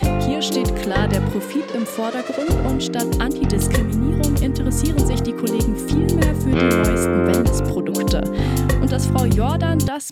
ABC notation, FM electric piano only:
X:1
M:4/4
L:1/16
Q:"Swing 16ths" 1/4=97
K:Fmix
V:1 name="FM electric piano"
[G,DFAc]3 [G,DFAc]4- [G,DFAc] z8 | [F,CEGB]3 [F,CEGB]12- [F,CEGB] | [F,CEGB]3 [F,CEGB]12- [F,CEGB] | [G,DFAc]3 [G,DFAc]12- [G,DFAc] |]